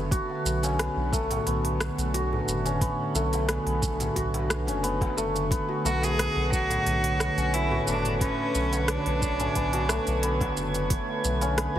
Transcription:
Already playing: analog synth bass F#1, analog synth pad D3 A3 F#4 B4, santur A3 B3 C#4 F#4
0.11 santur F#4, kick, open hi-hat, shaker
0.30 darbuka ka, darbuka tek
0.45 analog synth bass B1, darbuka tek, shaker
0.63 santur C#4, open hi-hat, darbuka tek, shaker
0.79 santur B3, cross-stick, open hi-hat, shaker
0.96 analog synth bass B1
1.13 santur A3, kick, shaker
1.31 open hi-hat, darbuka ka, darbuka dum, shaker
1.46 analog synth bass B1, santur B3, open hi-hat, shaker
1.65 open hi-hat, darbuka ka
1.80 cross-stick, shaker
1.98 analog synth bass B1, open hi-hat, shaker
2.14 santur F#4, open hi-hat, shaker
2.33 darbuka dum
2.48 analog synth bass F#1, shaker
2.65 santur C#4, open hi-hat, darbuka dum, shaker
2.81 santur B3, kick, open hi-hat, shaker
3.00 darbuka ka
3.15 analog synth bass B1, santur A3, darbuka tek, shaker
3.33 open hi-hat, darbuka tek, shaker
3.48 santur B3, cross-stick, open hi-hat, shaker
3.66 analog synth bass B1, open hi-hat
3.82 kick, shaker
4.00 open hi-hat, darbuka ka, darbuka dum, shaker
4.16 analog synth bass B1, santur F#4, kick, open hi-hat, shaker
4.34 open hi-hat, darbuka tek
4.50 cross-stick, shaker
4.67 analog synth bass F#1, santur C#4, open hi-hat, darbuka ka, shaker
4.83 santur B3, open hi-hat, shaker
5.01 kick, open hi-hat, darbuka tek
5.17 analog synth bass F#1, santur A3, darbuka ka, shaker
5.35 open hi-hat, darbuka ka, shaker
5.51 santur B3, synth texture C#5, kick, open hi-hat, shaker
5.69 santur F#4, darbuka ka, darbuka tek
5.84 analog synth bass B1, santur A3, cello F#4, darbuka tek, shaker
6.02 cello G#4, open hi-hat, darbuka tek, shaker
6.19 santur B3, cross-stick, open hi-hat, shaker
6.36 analog synth bass B1
6.52 cello F#4, kick, shaker
6.70 open hi-hat, darbuka ka, darbuka dum, shaker
6.86 analog synth bass B1, open hi-hat, shaker
7.04 open hi-hat, darbuka ka
7.20 cross-stick, shaker
7.37 analog synth bass B1, santur C#4, open hi-hat, shaker
7.53 santur B3, cello E4, open hi-hat, shaker
7.71 santur F#4, darbuka dum
7.87 analog synth bass F#1, santur A3, cello D4, shaker
8.05 open hi-hat, darbuka dum, shaker
8.21 santur B3, cello C#4, kick, open hi-hat, shaker
8.38 darbuka ka
8.55 analog synth bass B1, darbuka tek, shaker
8.72 open hi-hat, darbuka tek, shaker
8.88 cello D4, cross-stick, open hi-hat, shaker
9.06 analog synth bass B1, open hi-hat
9.22 kick, shaker
9.40 santur C#4, open hi-hat, darbuka ka, darbuka dum, shaker
9.55 analog synth bass B1, santur B3, kick, open hi-hat, shaker
9.73 santur F#4, open hi-hat, darbuka tek
9.89 santur A3, cross-stick, shaker
10.07 analog synth bass B1, open hi-hat, darbuka ka, shaker
10.23 santur B3, open hi-hat, shaker
10.40 kick, open hi-hat, darbuka tek
10.57 analog synth bass F#1, darbuka ka, shaker
10.74 open hi-hat, darbuka ka, shaker
10.90 kick, open hi-hat, shaker
11.08 darbuka ka, darbuka tek
11.24 analog synth bass B1, darbuka tek, shaker
11.41 santur C#4, open hi-hat, darbuka tek, shaker
11.58 santur B3, cross-stick, open hi-hat, shaker
11.76 analog synth bass B1

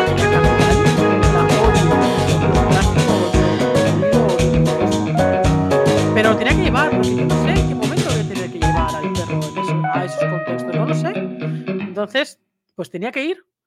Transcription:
0.06 fingered electric bass F#1, closed hi-hat
0.18 horn section G#4, alto saxophone G#4, muted clean electric guitar stroke, closed hi-hat, high conga, shekere
0.31 clean electric guitar D#3, tine electric piano B3 F#4 B4, closed hi-hat
0.43 fingered electric bass G#1, clean electric guitar B3 F#4 A#4 D#5, kick, closed hi-hat, high conga, shekere
0.58 clean electric guitar F#3, snare, closed hi-hat
0.70 fingered electric bass F#1, kick, closed hi-hat, low conga, shekere
0.84 clean electric guitar D#3, tine electric piano B3 F#4 A#4, snare, high conga
0.96 fingered electric bass G#2, clean electric guitar B3 A#4 D#5, closed hi-hat, high conga, low conga, shekere
1.01 horn section G#4, alto saxophone G#4
1.11 clean electric guitar F#3
1.23 fingered electric bass G#1, clean electric guitar D#3, kick, closed hi-hat, shekere
1.37 tine electric piano B3 F#4 A#4, closed hi-hat
1.49 clean electric guitar C#3 B3 F#4 A#4 D#5, trombone section B3, snare, closed hi-hat, high conga, shekere
1.64 fingered electric bass G#1, clean electric guitar F#4 A#4, kick, closed hi-hat
1.75 clean electric guitar D#3, trombone section B3, closed hi-hat, low conga, shekere
1.89 fingered electric bass F#2, tine electric piano B3 F#4 A#4, clean electric guitar F#4 A#4 D#5, closed hi-hat
2.01 clean electric guitar B2 B3 F#4 A#4 D#5, open hi-hat, high conga, low conga, shekere
2.17 fingered electric bass F#1, snare
2.28 clean electric guitar D#3, trombone section G#3, closed hi-hat, high conga, shekere
2.42 clean electric guitar D#3, tine electric piano B3 F#4 A#4
2.54 fingered electric bass G#1, clean electric guitar B3 F#4 A#4 D#5, kick, closed hi-hat, high conga, shekere
2.70 clean electric guitar F#3, snare
2.81 fingered electric bass F#1, trombone section G#3, kick, closed hi-hat, low conga, shekere
2.95 clean electric guitar D#3, trombone section F#3, tine electric piano B3 F#4 B4, snare, high conga
3.07 fingered electric bass G#2, clean electric guitar B3 F#4 A#4 D#5, open hi-hat, low conga, shekere
3.34 fingered electric bass G#2, clean electric guitar D#3 B3 F#4 A#4 D#5, kick, crash, shekere
3.59 clean electric guitar C#3 B3 F#4 A#4 D#5, tine electric piano A#3 B3 F#4 B4, muted fingered electric bass stroke, closed hi-hat, high conga, shekere
3.75 fingered electric bass G#2, tine electric piano C#5, snare, closed hi-hat
3.85 clean electric guitar D#3, tine electric piano D#5, closed hi-hat, shekere
4.02 tine electric piano C#5
4.12 fingered electric bass D#2, clean electric guitar B2 B3 F#4 A#4 D#5, tine electric piano B4, closed hi-hat, high conga, shekere
4.28 muted fingered electric bass stroke, snare
4.39 fingered electric bass D#2, clean electric guitar D#3, kick, closed hi-hat, high conga, shekere
4.53 clean electric guitar D#3, kick, high conga
4.65 clean electric guitar B3 F#4 A#4 D#5, snare, closed hi-hat, shekere
4.81 fingered electric bass G#2, clean electric guitar F#3 F#4 A#4 D#5
4.91 closed hi-hat, high conga, shekere
5.07 clean electric guitar D#3
5.15 fingered electric bass F#2, clean electric guitar B3 F#4 A#4, tine electric piano C#5 F5, closed hi-hat, high conga, shekere
5.19 clean electric guitar D#5, tine electric piano F#5
5.33 clean electric guitar F#3
5.44 fingered electric bass F#2, clean electric guitar D#3, tine electric piano A#4 D#5, kick, snare, closed hi-hat, shekere
5.70 clean electric guitar C#3 B3 F#4 A#4 D#5, tine electric piano G#4 C#5, closed hi-hat, shekere
5.86 fingered electric bass G#2, snare, closed hi-hat
5.97 clean electric guitar D#3 B3 F#4 A#4 D#5, tine electric piano D#5, snare, closed hi-hat, shekere
6.23 fingered electric bass G#2, clean electric guitar B2 B3 F#4 A#4 D#5, tine electric piano A#3 B3 F#4, closed hi-hat, shekere
6.40 muted fingered electric bass stroke
6.49 fingered electric bass G#2, clean electric guitar D#3, kick, closed hi-hat, shekere
6.65 clean electric guitar D#3, kick
6.77 clean electric guitar F#4 A#4 D#5, closed hi-hat, shekere
6.92 fingered electric bass B2, clean electric guitar F#3
7.03 closed hi-hat, shekere
7.18 clean electric guitar D#3
7.30 fingered electric bass D#2, clean electric guitar B3 F#4 A#4 D#5, closed hi-hat, shekere
7.45 clean electric guitar F#3
7.56 clean electric guitar D#3, tine electric piano A#3 B3 F#4, kick, closed hi-hat, shekere
7.83 clean electric guitar C#3, snare, closed hi-hat, shekere
7.97 snare, closed hi-hat
8.09 clean electric guitar D#3, snare, closed hi-hat, shekere
8.35 clean electric guitar B2, closed hi-hat, shekere
8.62 clean electric guitar D#3, tine electric piano G#5, kick, closed hi-hat, shekere
8.74 clean electric guitar B2, tine electric piano A#5, kick
8.79 tine electric piano B5
8.88 closed hi-hat, shekere
9.04 clean electric guitar F#3
9.15 closed hi-hat, shekere
9.30 clean electric guitar D#3
9.42 closed hi-hat, shekere
9.57 clean electric guitar F#3, tine electric piano B5
9.68 clean electric guitar D#3
9.84 tine electric piano F#5
9.95 clean electric guitar C#3, tine electric piano D#5
10.18 clean electric guitar D#3, tine electric piano D5
10.22 tine electric piano D#5
10.47 clean electric guitar B2, tine electric piano A#3 B3 F#4
10.74 clean electric guitar D#3
10.89 clean electric guitar D#3
11.15 clean electric guitar F#3
11.42 clean electric guitar D#3
11.68 clean electric guitar F#3
11.81 clean electric guitar G#2

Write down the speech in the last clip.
aquella capital, la odio, odio el tráfico, odio ruido, odio todo esto. Pero lo tenía que llevar, porque yo no sé en qué momento voy a tener que llevar al perro en a esos contextos, no lo sé. Entonces, pues tenía que ir.